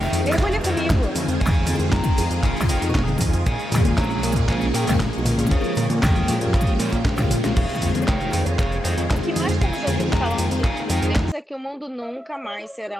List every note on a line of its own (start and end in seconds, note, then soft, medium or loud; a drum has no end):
0.00 3.42 D#3 medium
0.00 11.32 G#3 medium
0.00 3.42 C4 medium
0.00 3.42 F4 medium
0.00 5.47 G#4 medium
0.00 0.19 D#5 medium
0.00 0.19 G5 medium
0.00 closed hi-hat soft
0.00 cabasa soft
0.13 0.23 F2 medium
0.13 open hi-hat medium
0.13 cabasa medium
0.26 0.36 F2 loud
0.26 closed hi-hat medium
0.26 cabasa soft
0.38 0.60 F1 loud
0.38 0.54 G#4 medium
0.38 0.54 F5 medium
0.38 kick loud
0.38 clap medium
0.38 closed hi-hat medium
0.38 cabasa soft
0.52 closed hi-hat soft
0.52 cabasa soft
0.64 0.75 F2 medium
0.64 0.80 C5 medium
0.64 0.80 D#5 medium
0.64 open hi-hat loud
0.64 cabasa medium
0.77 0.88 F2 loud
0.77 closed hi-hat medium
0.77 cabasa soft
0.90 1.00 F1 medium
0.90 kick loud
0.90 snare loud
0.90 clap medium
0.90 closed hi-hat soft
0.90 cabasa soft
1.03 closed hi-hat soft
1.03 cabasa soft
1.15 1.26 F2 medium
1.15 open hi-hat medium
1.15 high tom medium
1.15 cabasa medium
1.28 1.39 F2 medium
1.28 closed hi-hat soft
1.28 cabasa soft
1.41 1.52 F1 loud
1.41 1.73 F5 medium
1.41 1.73 G#5 medium
1.41 kick loud
1.41 closed hi-hat medium
1.41 cabasa soft
1.54 closed hi-hat soft
1.54 cabasa soft
1.67 1.77 F2 medium
1.67 open hi-hat loud
1.67 high tom medium
1.67 cabasa medium
1.80 1.90 F2 medium
1.80 closed hi-hat medium
1.80 high tom medium
1.80 cabasa soft
1.92 2.14 F1 medium
1.92 2.24 G5 medium
1.92 2.24 A#5 medium
1.92 kick loud
1.92 snare loud
1.92 clap medium
1.92 closed hi-hat medium
1.92 cabasa soft
2.05 closed hi-hat soft
2.05 cabasa soft
2.18 2.29 F2 medium
2.18 open hi-hat loud
2.18 cabasa medium
2.31 2.41 F2 loud
2.31 closed hi-hat medium
2.31 cabasa soft
2.43 2.54 F1 medium
2.43 2.60 F5 medium
2.43 2.60 G#5 medium
2.43 kick loud
2.43 clap medium
2.43 closed hi-hat medium
2.43 cabasa soft
2.57 closed hi-hat soft
2.57 cabasa soft
2.69 2.80 F2 medium
2.69 2.86 D#5 medium
2.69 2.86 G5 medium
2.69 open hi-hat loud
2.69 cabasa medium
2.82 2.93 F2 medium
2.82 closed hi-hat medium
2.82 cabasa soft
2.95 3.16 F1 loud
2.95 kick loud
2.95 snare loud
2.95 clap medium
2.95 closed hi-hat medium
2.95 cabasa soft
3.08 closed hi-hat soft
3.08 high tom medium
3.08 cabasa soft
3.20 3.31 F2 medium
3.20 open hi-hat loud
3.20 cabasa medium
3.33 3.44 F2 loud
3.33 closed hi-hat medium
3.33 cabasa soft
3.46 3.57 A#1 loud
3.46 7.53 F3 medium
3.46 7.53 A#3 medium
3.46 7.53 C#4 medium
3.46 3.78 F5 medium
3.46 3.78 G#5 medium
3.46 kick loud
3.46 closed hi-hat medium
3.46 cabasa soft
3.59 closed hi-hat soft
3.59 cabasa soft
3.72 3.82 A#2 medium
3.72 open hi-hat loud
3.72 high tom medium
3.72 cabasa medium
3.85 3.95 A#2 loud
3.85 closed hi-hat medium
3.85 high tom medium
3.85 cabasa soft
3.98 4.19 A#1 medium
3.98 4.29 C#5 medium
3.98 4.29 A#5 medium
3.98 kick loud
3.98 snare loud
3.98 clap medium
3.98 closed hi-hat medium
3.98 cabasa soft
4.11 closed hi-hat soft
4.11 cabasa soft
4.23 4.34 A#2 medium
4.23 open hi-hat loud
4.23 cabasa medium
4.36 4.46 A#2 loud
4.36 closed hi-hat medium
4.36 cabasa soft
4.49 4.70 A#1 loud
4.49 4.65 F5 medium
4.49 4.65 G#5 medium
4.49 kick loud
4.49 clap medium
4.49 closed hi-hat medium
4.49 cabasa soft
4.62 closed hi-hat soft
4.62 cabasa soft
4.74 4.85 A#2 loud
4.74 4.90 A#4 medium
4.74 4.90 G5 medium
4.74 open hi-hat loud
4.74 cabasa medium
4.87 4.98 A#2 loud
4.87 closed hi-hat medium
4.87 cabasa soft
5.00 5.11 A#1 medium
5.00 kick loud
5.00 snare loud
5.00 clap medium
5.00 closed hi-hat medium
5.00 cabasa soft
5.13 closed hi-hat soft
5.13 cabasa soft
5.25 5.36 A#2 medium
5.25 open hi-hat loud
5.25 high tom medium
5.25 cabasa medium
5.38 5.49 A#2 medium
5.38 closed hi-hat medium
5.38 cabasa soft
5.51 5.62 A#1 loud
5.51 7.54 G4 medium
5.51 5.83 C#5 medium
5.51 5.83 F5 medium
5.51 kick loud
5.51 closed hi-hat medium
5.51 cabasa soft
5.64 closed hi-hat soft
5.64 cabasa soft
5.77 5.88 A#2 medium
5.77 open hi-hat loud
5.77 high tom medium
5.77 cabasa medium
5.90 6.00 A#2 medium
5.90 closed hi-hat medium
5.90 high tom medium
5.90 cabasa soft
6.03 6.24 A#1 medium
6.03 6.34 A#4 medium
6.03 6.34 G5 medium
6.03 kick loud
6.03 snare loud
6.03 clap medium
6.03 closed hi-hat medium
6.03 cabasa soft
6.16 closed hi-hat soft
6.16 cabasa soft
6.28 6.39 A#2 medium
6.28 open hi-hat loud
6.28 cabasa medium
6.41 6.52 A#2 loud
6.41 closed hi-hat medium
6.41 cabasa soft
6.54 6.65 A#1 medium
6.54 6.70 C#5 medium
6.54 6.70 F5 medium
6.54 kick loud
6.54 clap medium
6.54 closed hi-hat medium
6.54 swell medium
6.54 cabasa soft
6.67 closed hi-hat soft
6.67 cabasa soft
6.80 6.90 A#2 medium
6.80 6.96 A#4 medium
6.80 6.96 C#5 medium
6.80 open hi-hat loud
6.80 cabasa medium
6.93 7.03 A#2 medium
6.93 kick medium
6.93 closed hi-hat medium
6.93 cabasa soft
7.05 7.26 A#1 medium
7.05 kick loud
7.05 snare loud
7.05 clap medium
7.05 closed hi-hat medium
7.05 cabasa soft
7.18 snare medium
7.18 closed hi-hat soft
7.18 high tom medium
7.18 cabasa soft
7.31 7.41 A#2 medium
7.31 open hi-hat loud
7.31 cabasa medium
7.44 7.54 A#2 medium
7.44 snare loud
7.44 closed hi-hat medium
7.44 cabasa soft
7.56 7.67 F1 loud
7.56 11.32 D#3 medium
7.56 11.32 C4 medium
7.56 11.32 F4 medium
7.56 11.32 G#4 medium
7.56 7.88 G#4 medium
7.56 7.88 F5 medium
7.56 kick loud
7.56 closed hi-hat medium
7.56 crash medium
7.56 cabasa soft
7.69 closed hi-hat soft
7.69 cabasa soft
7.82 7.93 F2 medium
7.82 open hi-hat loud
7.82 high tom medium
7.82 cabasa medium
7.95 8.06 F2 medium
7.95 closed hi-hat medium
7.95 high tom medium
7.95 cabasa soft
8.08 8.29 F1 medium
8.08 8.40 D#5 medium
8.08 8.40 G5 medium
8.08 kick loud
8.08 snare loud
8.08 clap loud
8.08 closed hi-hat medium
8.08 cabasa soft
8.21 closed hi-hat soft
8.21 cabasa soft
8.33 8.44 F2 medium
8.33 open hi-hat medium
8.33 cabasa medium
8.46 8.57 F2 loud
8.46 closed hi-hat medium
8.46 cabasa soft
8.59 8.80 F1 loud
8.59 8.75 G#4 medium
8.59 8.75 F5 medium
8.59 kick loud
8.59 clap medium
8.59 closed hi-hat medium
8.59 cabasa soft
8.72 closed hi-hat soft
8.72 cabasa soft
8.84 8.95 F2 medium
8.84 9.01 C5 medium
8.84 9.01 D#5 medium
8.84 open hi-hat loud
8.84 cabasa medium
8.98 9.08 F2 loud
8.98 closed hi-hat medium
8.98 cabasa soft
9.11 9.21 F1 medium
9.11 kick loud
9.11 snare loud
9.11 clap medium
9.11 closed hi-hat medium
9.11 cabasa soft
9.23 closed hi-hat soft
9.23 cabasa soft
9.36 9.47 F2 medium
9.36 open hi-hat medium
9.36 high tom medium
9.36 cabasa medium
9.49 9.59 F2 medium
9.49 closed hi-hat medium
9.49 cabasa soft
9.61 9.72 F1 loud
9.61 9.93 F5 medium
9.61 9.93 G#5 medium
9.61 kick loud
9.61 closed hi-hat medium
9.61 cabasa soft
9.75 closed hi-hat soft
9.75 cabasa soft
9.87 9.98 F2 medium
9.87 open hi-hat loud
9.87 high tom medium
9.87 cabasa medium
10.00 10.11 F2 loud
10.00 closed hi-hat medium
10.00 high tom medium
10.00 cabasa soft
10.13 10.34 F1 medium
10.13 10.45 G5 medium
10.13 10.45 A#5 medium
10.13 kick loud
10.13 snare loud
10.13 clap loud
10.13 closed hi-hat medium
10.13 cabasa soft
10.26 closed hi-hat soft
10.26 cabasa soft
10.38 10.49 F2 medium
10.38 open hi-hat medium
10.38 cabasa medium
10.51 10.62 F2 loud
10.51 closed hi-hat medium
10.51 cabasa soft
10.64 10.75 F1 medium
10.64 10.80 F5 medium
10.64 10.80 G#5 medium
10.64 kick loud
10.64 clap medium
10.64 closed hi-hat medium
10.64 cabasa soft
10.77 closed hi-hat soft
10.77 cabasa soft
10.90 11.00 F2 loud
10.90 11.06 D#5 medium
10.90 11.06 G5 medium
10.90 open hi-hat loud
10.90 cabasa medium
11.03 11.13 F2 medium
11.03 closed hi-hat medium
11.03 cabasa soft
11.15 11.32 F1 loud
11.15 kick loud
11.15 snare loud
11.15 clap loud
11.15 closed hi-hat medium
11.15 cabasa soft
11.28 closed hi-hat soft
11.28 high tom medium
11.28 cabasa soft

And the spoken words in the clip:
mergulha comigo! que mais temos ouvido falar nos últimos tempos é que o mundo nunca mais será